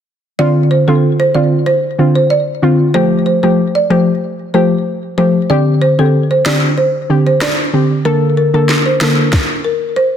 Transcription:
0.39 D3 C4 F4 D5
0.71 C5
0.88 D3 C4 F4 A4
1.20 C5
1.35 D3 C4 F4 D5
1.66 C5
1.98 D3 C4 F4
2.15 C5
2.30 D5
2.62 D3 C4 F4
2.94 F3 A3 G4 C5
3.26 C5
3.43 F3 A3 G4 C5
3.75 D5
3.90 F3 A3 G4 C5
4.54 F3 A3 G4 C5
5.18 F3 A3 G4 C5
5.50 D3 C4 G4 D5
5.82 C5
5.99 D3 C4 G4 A4
6.31 C5
6.46 D3 C4 G4 D5, snare
6.78 C5
7.09 D3 C4 G4
7.27 C5
7.41 D5, cross-stick, snare
7.73 D3 C4 G4
8.05 D3 A#3 A4 A#4
8.37 A#4
8.54 D3 A#3 A4 A#4
8.69 snare
8.86 C5
9.01 D3 A#3 A4 A#4, snare
9.33 kick, snare
9.64 A#4
9.96 C5

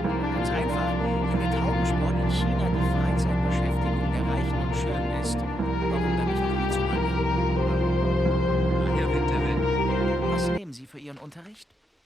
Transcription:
0.03 C2 F3 A#3
0.20 D4
0.36 A#2 F4
0.54 A#4
0.69 D4 F4
0.87 D4
1.01 A#3
1.20 D4
1.34 C2 F4
1.55 A#4
1.67 A#2 F4
1.89 D4
2.02 D4
2.06 A#3
2.22 D4
2.37 A#3 F4
2.57 A#4
2.73 C2 F4
2.94 D4
3.09 A#2 A#3
3.28 D4
3.45 D4 F4
3.67 A#4
3.81 A#3 F4
4.02 D4
4.17 C2 A#3
4.37 D4
4.53 A#2 F4
4.71 A#4
4.89 D4 F4
5.09 D4
5.25 A#3
5.42 D4
5.59 C2 F3 A#4
5.81 G4
5.95 G#4
6.04 F4
6.26 G3 G4
6.49 F4
6.70 G2
6.92 C2 F3 A#4
7.15 G4
7.25 A#4
7.37 F4
7.58 G4 C5
7.80 F4
8.03 G2
8.26 C2
8.48 G4
8.71 F4
8.92 D3 G4 A#4
9.13 F4
9.35 G2
9.56 C2 G3 A#4
9.78 G4
9.90 C5
10.00 F4
10.21 F3 G4 C5
10.44 F4

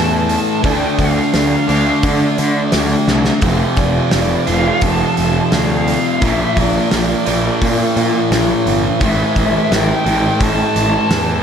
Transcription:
Already playing: E2 A2 E3 A3 A5
0.29 A5, open hi-hat
0.62 D2 D3 A3 D4 G5, kick, open hi-hat
0.99 D2 F5, kick, open hi-hat
1.34 D2 F5, snare, open hi-hat
1.68 D2 D3 A3 D4, open hi-hat
2.03 D3 D5, kick, open hi-hat
2.38 D3, open hi-hat
2.72 D2, snare, open hi-hat
3.07 C2, snare
3.25 snare
3.41 F1 F2 C3 F3, kick, open hi-hat
3.76 F1 D5, kick, open hi-hat
4.11 F1 D5, snare, open hi-hat
4.46 F1 F2 C3 F3 F5, open hi-hat
4.81 F1 A5, kick, open hi-hat
5.17 F1 A5, open hi-hat
5.52 D2 F5, snare, open hi-hat
5.88 open hi-hat
6.21 A#1 A#2 F3 A#3 E5, kick, open hi-hat
6.57 A#1 D5, kick, open hi-hat
6.91 A#1 D5, snare, open hi-hat
7.26 A#1 A#2 F3 A#3, open hi-hat
7.62 A#2, kick, open hi-hat
7.97 A#2, open hi-hat
8.31 A#1, snare, open hi-hat
8.66 G1, open hi-hat
9.00 A1 A2 E3 A3 E5, kick, open hi-hat
9.36 A1 E5, kick, open hi-hat
9.71 A1 G5, snare, open hi-hat
10.05 A1 A2 E3 A3, open hi-hat
10.41 A1 A5, kick, open hi-hat
10.76 A1, open hi-hat
11.11 E2, snare, open hi-hat

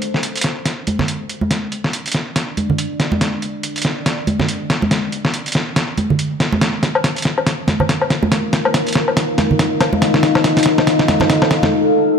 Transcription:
Already playing: D4 A4 D5
0.02 closed hi-hat
0.14 snare
0.23 closed hi-hat
0.36 closed hi-hat
0.37 closed hi-hat
0.41 snare, closed hi-hat
0.66 snare, closed hi-hat
0.87 closed hi-hat, high conga
0.99 snare, low conga
1.08 closed hi-hat
1.29 closed hi-hat
1.41 high conga
1.51 snare, closed hi-hat
1.72 closed hi-hat
1.84 snare
1.93 closed hi-hat
2.06 closed hi-hat
2.08 closed hi-hat
2.12 snare, closed hi-hat
2.36 snare, closed hi-hat
2.57 closed hi-hat, high conga
2.70 low conga
2.78 closed hi-hat
3.00 snare, closed hi-hat
3.12 high conga
3.21 snare, closed hi-hat
3.42 closed hi-hat
3.63 closed hi-hat
3.76 closed hi-hat
3.78 closed hi-hat
3.82 snare, closed hi-hat
4.06 snare, closed hi-hat
4.27 closed hi-hat, high conga
4.39 snare, low conga
4.49 closed hi-hat
4.70 snare, closed hi-hat
4.82 high conga
4.91 snare, closed hi-hat
5.12 closed hi-hat
5.25 snare
5.34 closed hi-hat
5.46 closed hi-hat
5.48 closed hi-hat
5.52 snare, closed hi-hat
5.76 snare, closed hi-hat
5.97 closed hi-hat, high conga
6.10 low conga
6.19 closed hi-hat
6.40 snare, closed hi-hat
6.52 high conga
6.61 D#4 A#4 F5, snare, closed hi-hat
6.83 snare, closed hi-hat, high bongo
6.95 low woodblock
7.04 snare, closed hi-hat
7.16 closed hi-hat
7.18 closed hi-hat
7.22 snare, closed hi-hat
7.38 high bongo, low woodblock
7.47 snare, closed hi-hat
7.68 snare, closed hi-hat, high conga
7.80 low conga, low woodblock
7.89 snare, closed hi-hat
8.02 low woodblock
8.10 snare, closed hi-hat
8.23 high bongo, high conga
8.32 snare, closed hi-hat
8.53 snare, closed hi-hat
8.65 low woodblock
8.74 snare, closed hi-hat
8.87 closed hi-hat
8.88 closed hi-hat
8.93 snare, closed hi-hat
9.08 low woodblock
9.17 snare, closed hi-hat
9.38 snare, closed hi-hat, high conga
9.51 low conga
9.59 snare, closed hi-hat
9.81 snare, closed hi-hat, low woodblock
9.93 high conga
10.02 A4, snare, closed hi-hat
10.14 snare
10.23 snare, closed hi-hat, high bongo
10.35 snare, low woodblock
10.44 snare, closed hi-hat
10.57 snare, closed hi-hat
10.59 closed hi-hat
10.63 snare, closed hi-hat
10.78 snare, high bongo, low woodblock
10.87 snare, closed hi-hat
10.99 snare
11.08 snare, closed hi-hat, high conga
11.20 snare, low conga, low woodblock
11.30 snare, closed hi-hat
11.42 snare, low woodblock
11.51 snare, closed hi-hat
11.63 snare, high bongo, high conga

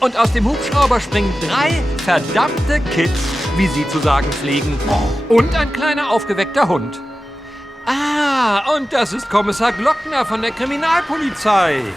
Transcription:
0.24 C#2 C#3 E3 B3 C#4, kick, closed hi-hat, riser
0.53 D#4 E4 G#4 B4 C#5 E6
0.72 E2 C#5, kick, closed hi-hat
0.78 G#4, closed hi-hat
0.83 clap
0.97 C#5
1.11 E2 D#4 E4 G#4 B4, kick, closed hi-hat
1.31 B4
1.41 closed hi-hat
1.59 D#4 E4 G#4 B4
1.70 C#2 D#4 E4 G#4 B4, kick, snare, closed hi-hat
1.99 clap, closed hi-hat
2.18 closed hi-hat
2.24 closed hi-hat
2.28 D#4 E4 G#4 B4, closed hi-hat
2.47 D#4 E4 G#4 B4, closed hi-hat
2.57 C#2, kick, closed hi-hat
2.86 D#4 E4 F#4 G#4 B4
3.05 C#2 F#4, kick, closed hi-hat
3.15 clap, closed hi-hat
3.20 clap
3.25 clap
3.29 clap
3.34 clap, snare
3.36 clap
3.39 clap
3.42 E2 D#4 E4 G#4 B4, kick, clap, closed hi-hat
3.74 closed hi-hat
3.93 clap
3.96 clap
3.98 clap
4.01 C#2, kick, clap, closed hi-hat
4.21 D#4 E4 G#4 B4, snare
4.33 clap, closed hi-hat
4.50 D#4 E4 G#4 B4, closed hi-hat
4.56 closed hi-hat
4.61 kick, closed hi-hat
4.79 D#4 E4 G#4 B4, closed hi-hat
4.90 C#2 C#3 B3 C#4 D#4 E4 G#4 B4, kick, snare
5.01 G#4
5.11 C#5
5.18 E5
5.38 C#2 D#4 E4 G#4 B4, kick, crash

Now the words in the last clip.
Und aus dem Hubschrauber springen drei verdammte Kids, wie Sie zu sagen pflegen. Und ein kleiner aufgeweckter Hund. Ah, und das ist Kommissar Glockner von der Kriminalpolizei.